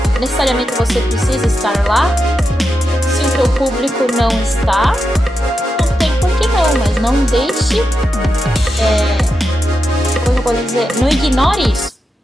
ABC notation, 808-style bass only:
X:1
M:4/4
L:1/16
Q:"Swing 16ths" 1/4=141
K:Db
V:1 name="808-style bass" clef=bass
A,,,4- A,,, z2 B,,,3 A,,4 z2 | D,,6- D,, E,,8- E,, | G,,,3 z4 A,,,8- A,,, | B,,,3 z4 C,, B,,,2 B,,,6 |
A,,,4- A,,, z2 B,,,4- B,,, G,,,4 | D,,6- D,, E,,8- E,, | G,,,3 z4 A,,,8- A,,, |]